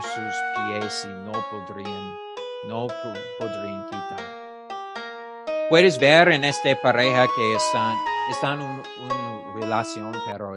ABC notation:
X:1
M:4/4
L:1/8
Q:1/4=116
K:G#m
V:1 name="Flute"
f4 z4 | z8 | z8 | g3 c'2 b2 a |
g4 z4 |]
V:2 name="Cuban tres"
A,2 F A,2 C2 G- | G B2 E B E2 =G | A,2 =G A,2 D2 ^G- | G B2 D B D2 G |
C2 G C2 E2 A |]